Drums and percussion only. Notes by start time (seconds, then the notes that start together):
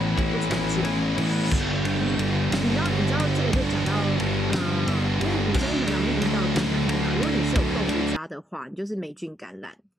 0.18 kick, ride
0.51 snare, ride
0.85 ride
1.18 ride
1.51 kick, crash
1.85 ride
2.19 ride
2.52 snare, ride
2.85 ride
3.20 ride
3.53 kick, ride
3.86 ride
4.20 ride
4.53 snare, ride
4.88 ride
5.21 ride
5.54 kick, crash
5.87 ride
6.22 ride
6.56 snare, ride
6.89 ride
7.23 ride
7.56 kick, ride
7.89 ride